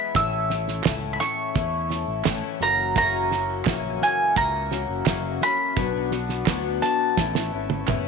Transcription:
0.00 0.12 E3 medium
0.00 0.14 E3 soft
0.00 0.16 G#3 soft
0.00 0.11 B3 medium
0.00 0.15 B3 medium
0.00 0.15 E4 medium
0.00 0.12 G#4 medium
0.00 5.73 E5 medium
0.00 0.16 B5 medium
0.14 0.81 A1 loud
0.14 0.50 A2 medium
0.14 0.50 E3 medium
0.14 2.58 A3 medium
0.14 0.50 A3 medium
0.14 0.51 C#4 medium
0.14 0.49 E4 medium
0.14 2.58 A4 medium
0.14 2.58 C#5 medium
0.14 1.13 E6 loud
0.14 kick loud
0.14 snare soft
0.50 0.85 A3 soft
0.50 0.85 C#4 medium
0.50 0.85 E4 medium
0.50 snare soft
0.68 snare soft
0.84 1.17 C#2 loud
0.84 1.55 A2 medium
0.84 1.54 E3 medium
0.84 1.54 A3 medium
0.84 1.56 C#4 medium
0.84 1.57 E4 loud
0.84 kick medium
0.84 snare loud
0.84 clap loud
1.13 1.20 B5 medium
1.20 2.21 C#6 medium
1.20 snare soft
1.54 2.04 E2 loud
1.54 1.90 E3 medium
1.54 1.90 A3 medium
1.54 1.89 C#4 medium
1.54 1.88 E4 medium
1.54 kick loud
1.54 snare soft
1.89 2.24 A3 soft
1.89 2.25 C#4 medium
1.89 2.25 E4 medium
1.89 snare soft
2.08 2.24 A1 medium
2.24 2.42 A1 loud
2.24 2.60 A2 medium
2.24 2.60 E3 medium
2.24 2.60 A3 medium
2.24 2.60 C#4 medium
2.24 2.60 E4 loud
2.24 kick loud
2.24 snare loud
2.24 clap loud
2.60 3.62 F#1 loud
2.60 2.95 E3 soft
2.60 5.74 F#3 medium
2.60 5.74 A#3 medium
2.60 2.96 A#3 medium
2.60 2.96 C#4 medium
2.60 2.95 F#4 medium
2.60 5.74 F#4 medium
2.60 2.97 A#5 loud
2.60 snare soft
2.96 3.31 F#2 medium
2.96 3.31 C#3 medium
2.96 3.31 E3 medium
2.96 3.31 A#3 medium
2.96 3.31 C#4 medium
2.96 3.30 F#4 loud
2.96 4.03 A#5 loud
2.96 kick loud
2.96 snare soft
3.31 3.65 A#3 medium
3.31 3.66 C#4 medium
3.31 3.66 F#4 medium
3.31 snare soft
3.65 3.98 A#1 medium
3.65 4.36 F#2 medium
3.65 4.36 C#3 loud
3.65 4.35 E3 medium
3.65 4.36 A#3 medium
3.65 4.37 C#4 medium
3.65 4.37 F#4 loud
3.65 kick loud
3.65 snare loud
3.65 clap loud
4.02 4.37 G#5 loud
4.02 snare soft
4.36 4.85 C#2 loud
4.36 4.71 E3 medium
4.36 4.71 A#3 medium
4.36 4.71 C#4 medium
4.36 4.70 F#4 medium
4.36 5.43 A#5 loud
4.36 kick loud
4.36 snare soft
4.71 5.06 E3 soft
4.71 5.06 A#3 medium
4.71 5.06 C#4 medium
4.71 5.06 F#4 medium
4.71 snare soft
4.89 5.05 F#1 medium
5.06 5.39 F#1 loud
5.06 5.41 F#2 medium
5.06 5.41 C#3 medium
5.06 5.42 E3 medium
5.06 5.42 A#3 medium
5.06 5.41 C#4 medium
5.06 5.40 F#4 medium
5.06 kick loud
5.06 snare loud
5.06 clap loud
5.41 5.76 E3 soft
5.41 5.77 A#3 medium
5.41 5.77 C#4 medium
5.41 5.76 F#4 medium
5.41 6.79 B5 loud
5.41 snare soft
5.76 6.43 B1 loud
5.76 6.11 B2 medium
5.76 6.12 F#3 medium
5.76 7.15 B3 medium
5.76 6.12 B3 medium
5.76 6.12 D4 loud
5.76 6.10 F#4 medium
5.76 8.07 B4 medium
5.76 7.16 D5 medium
5.76 7.15 F#5 medium
5.76 kick loud
5.76 snare soft
6.11 6.47 B3 medium
6.11 6.47 D4 medium
6.11 6.47 F#4 medium
6.11 snare soft
6.29 snare soft
6.46 6.79 D2 loud
6.46 7.17 B2 medium
6.46 7.17 F#3 medium
6.46 7.17 B3 loud
6.46 7.18 D4 loud
6.46 7.19 F#4 loud
6.46 kick medium
6.46 snare loud
6.46 clap loud
6.82 7.84 A5 medium
6.82 snare soft
7.17 7.50 A1 loud
7.17 7.52 E3 medium
7.17 8.07 A3 medium
7.17 7.53 B3 medium
7.17 7.52 C#4 medium
7.17 7.51 E4 medium
7.17 8.07 A4 medium
7.17 8.07 C#5 medium
7.17 kick loud
7.17 snare medium
7.35 snare medium
7.52 7.85 G#1 medium
7.52 7.87 B3 soft
7.52 7.88 C#4 medium
7.52 7.87 E4 medium
7.70 high tom medium
7.87 8.07 F#1 medium
7.87 8.07 A2 medium
7.87 8.07 E3 medium
7.87 8.07 B3 medium
7.87 8.07 C#4 loud
7.87 8.07 E4 medium
7.87 kick loud
7.87 clap loud
7.87 mid tom loud

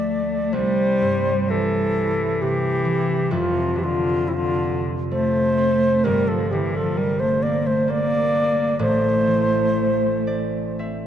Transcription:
0.00 0.58 D2 medium
0.00 0.58 F3 soft
0.00 0.55 A3 medium
0.00 1.30 D4 soft
0.00 1.12 E4 soft
0.00 0.54 D5 medium
0.53 3.36 C2 medium
0.53 1.52 G3 medium
0.53 1.52 C5 loud
1.02 2.47 G2 soft
1.50 2.44 E3 medium
1.50 2.43 A4 medium
2.42 3.36 C3 soft
2.42 3.34 E3 medium
2.42 3.33 G4 medium
2.85 3.36 E3 medium
3.31 6.10 F1 medium
3.31 6.10 F2 medium
3.31 3.79 C3 medium
3.31 3.80 F4 loud
3.76 6.10 C3 soft
3.76 3.86 E3 medium
3.76 3.85 G4 medium
3.83 4.32 D3 medium
3.83 4.29 F4 medium
4.28 4.37 C3 medium
4.28 4.35 E4 medium
4.34 4.86 D3 medium
4.34 4.86 F4 medium
5.11 7.94 A3 medium
5.11 6.07 A3 medium
5.11 6.05 C5 medium
5.58 8.58 C4 medium
6.04 8.85 G1 medium
6.04 8.85 G2 medium
6.04 6.31 G3 medium
6.04 6.29 A#4 loud
6.28 6.55 F3 medium
6.28 6.53 A4 medium
6.51 8.85 D3 medium
6.51 6.78 E3 medium
6.51 6.76 G4 medium
6.75 6.99 F3 medium
6.75 6.98 A4 medium
6.97 7.22 G3 medium
6.97 7.21 A#4 medium
7.20 7.45 A3 medium
7.20 7.44 C5 medium
7.43 7.68 A#3 medium
7.43 7.68 D5 medium
7.66 7.92 A3 medium
7.66 7.92 C5 medium
7.88 8.85 A#3 soft
7.88 8.81 A#3 medium
7.88 8.81 D5 loud
8.34 11.06 D4 medium
8.79 11.06 A1 medium
8.79 11.06 A2 medium
8.79 10.76 A3 medium
8.79 10.76 C5 loud
9.27 11.06 E3 medium
10.27 11.06 D5 medium
10.79 11.06 C4 soft
10.79 11.06 E5 soft

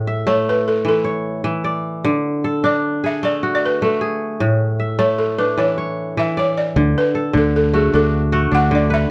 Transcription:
0.00 2.03 A2 medium
0.00 0.26 A3 medium
0.00 0.17 F#4 medium
0.00 0.33 G#4 medium
0.07 1.11 E5 medium
0.27 2.26 A3 medium
0.27 0.47 C#5 medium
0.49 0.68 B4 medium
0.68 0.87 A4 medium
0.85 1.43 E3 medium
0.85 1.62 A4 medium
1.04 1.70 C#5 medium
1.44 2.09 E3 medium
1.64 2.75 D5 medium
2.04 4.38 D3 medium
2.44 3.10 A4 medium
2.64 4.32 D4 medium
2.64 3.05 D5 medium
3.04 3.88 G#4 medium
3.04 3.23 E5 medium
3.23 3.82 A3 medium
3.23 3.54 D5 medium
3.43 4.89 F#4 medium
3.55 3.62 D5 medium
3.66 3.83 B4 medium
3.82 4.98 A3 medium
3.82 4.24 A4 medium
4.01 5.05 G#4 medium
4.40 6.74 A2 medium
4.80 5.83 E5 medium
4.99 6.98 A3 medium
4.99 5.17 C#5 medium
5.18 5.39 A4 medium
5.38 7.06 D4 medium
5.38 5.47 B4 medium
5.58 6.16 E3 medium
5.58 6.33 C#5 medium
5.78 6.43 C#5 medium
6.17 6.80 E3 medium
6.17 6.38 E5 medium
6.37 6.47 C#5 medium
6.37 7.48 D5 medium
6.58 6.97 D5 medium
6.76 6.93 D2 medium
6.76 7.32 D3 medium
6.98 7.37 B4 medium
7.15 8.47 A4 medium
7.33 7.88 D2 medium
7.33 8.70 D3 medium
7.37 7.55 A4 medium
7.56 7.75 A4 medium
7.73 8.32 A3 medium
7.73 8.32 F#4 medium
7.73 7.95 G#4 medium
7.93 8.46 D2 medium
7.93 8.51 D4 medium
7.93 8.55 A4 medium
8.32 9.11 A3 medium
8.32 9.11 F#4 medium
8.52 9.05 D2 medium
8.52 9.11 D4 medium
8.52 8.73 F#5 loud
8.71 9.11 D3 medium
8.71 8.93 D5 medium
8.90 9.11 B4 medium
8.90 9.11 E5 medium

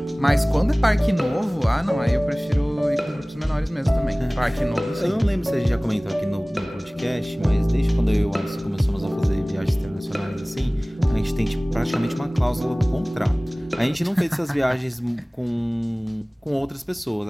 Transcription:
0.00 0.23 E3 medium
0.00 0.30 B3 medium
0.00 0.30 D4 medium
0.00 0.30 F#4 loud
0.00 0.26 A4 loud
0.09 shaker soft
0.23 1.71 E3 medium
0.23 1.72 A3 medium
0.23 0.34 C#4 medium
0.28 1.06 A1 loud
0.28 1.74 G4 loud
0.28 0.94 E5 medium
0.28 kick loud
0.28 shaker medium
0.33 1.77 D4 medium
0.53 shaker soft
0.73 closed hi-hat medium
0.73 shaker soft
0.98 1.16 D5 medium
0.98 shaker soft
1.17 1.84 B4 medium
1.17 cross-stick loud
1.17 shaker medium
1.42 shaker soft
1.62 kick loud
1.62 closed hi-hat medium
1.62 shaker soft
1.85 3.50 E3 medium
1.85 3.51 A3 medium
1.85 2.06 C#5 medium
1.90 3.53 D4 medium
1.90 3.53 A4 medium
2.07 2.73 D5 medium
2.07 kick medium
2.07 shaker medium
2.31 shaker soft
2.52 kick loud
2.52 closed hi-hat medium
2.52 shaker soft
2.77 2.95 D5 medium
2.96 cross-stick medium
2.96 shaker medium
3.21 shaker soft
3.41 3.64 F#1 loud
3.41 closed hi-hat medium
3.41 shaker soft
3.66 shaker soft
3.83 4.64 E1 loud
3.83 4.49 E3 medium
3.83 4.50 B3 medium
3.83 4.51 D4 medium
3.83 kick loud
3.83 shaker medium
3.88 4.52 G4 medium
3.88 4.56 E5 loud
4.11 shaker soft
4.31 closed hi-hat medium
4.31 shaker soft
4.54 5.37 E3 medium
4.54 5.38 B3 medium
4.54 4.75 D5 medium
4.54 shaker soft
4.58 5.39 D4 medium
4.58 5.40 G4 medium
4.75 5.42 B4 medium
4.75 cross-stick loud
4.75 shaker medium
5.01 shaker soft
5.20 kick loud
5.20 closed hi-hat medium
5.20 shaker soft
5.42 6.87 E3 medium
5.42 6.88 B3 medium
5.46 6.89 D4 medium
5.46 6.90 F#4 medium
5.46 6.07 C#5 medium
5.65 kick medium
5.65 shaker medium
5.90 shaker medium
6.10 7.41 D5 medium
6.10 closed hi-hat medium
6.10 shaker soft
6.55 cross-stick loud
6.55 shaker medium
6.80 shaker soft
6.96 7.39 E3 medium
6.96 7.40 B3 medium
6.96 7.41 D4 medium
6.96 closed hi-hat medium
6.96 shaker medium
7.01 7.42 G4 medium
7.24 shaker soft
7.40 8.88 E3 loud
7.40 8.89 A3 loud
7.40 shaker medium
7.44 8.22 A1 loud
7.44 8.90 D4 medium
7.44 8.91 G4 loud
7.44 kick loud
7.69 shaker soft
7.89 closed hi-hat medium
7.89 shaker soft
8.14 shaker soft
8.33 cross-stick loud
8.33 shaker medium
8.59 shaker soft
8.78 kick loud
8.78 closed hi-hat medium
8.78 shaker soft
8.99 10.65 E3 medium
8.99 10.67 A3 medium
9.03 10.68 D4 medium
9.03 9.10 F#4 medium
9.12 10.72 G4 loud
9.23 kick medium
9.23 shaker medium
9.48 shaker soft
9.68 kick loud
9.68 closed hi-hat medium
9.68 shaker soft
10.12 cross-stick loud
10.12 shaker medium
10.38 shaker soft
10.57 10.80 F#1 medium
10.57 closed hi-hat medium
10.57 shaker soft
10.83 shaker soft
10.99 11.65 E3 medium
10.99 11.66 B3 medium
10.99 kick loud
10.99 shaker medium
11.03 11.80 E1 loud
11.03 11.67 D4 loud
11.03 11.68 G4 loud
11.27 shaker soft
11.46 closed hi-hat medium
11.46 shaker soft
11.71 12.54 E3 medium
11.71 12.55 B3 medium
11.71 12.55 D4 medium
11.71 shaker soft
11.77 12.56 E4 medium
11.91 cross-stick loud
11.91 shaker medium
12.16 shaker soft
12.36 kick loud
12.36 closed hi-hat medium
12.36 shaker soft
12.56 13.96 E3 loud
12.56 13.96 B3 medium
12.56 13.96 D4 medium
12.61 13.96 F#4 loud
12.61 shaker soft
12.81 kick medium
12.81 shaker medium
13.05 shaker soft
13.25 kick medium
13.25 closed hi-hat medium
13.25 shaker soft
13.51 shaker soft
13.70 cross-stick loud
13.70 shaker medium

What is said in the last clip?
Mas quando é parque novo, ah, não, aí eu prefiro ir com grupos menores mesmo também. Parque novo, sim. Eu não lembro se a gente já comentou aqui no, no podcast, mas desde quando eu e o Alisson começamos a fazer viagens internacionais assim, a gente tem tipo, praticamente uma cláusula do contrato. A gente não fez essas viagens com, com outras pessoas.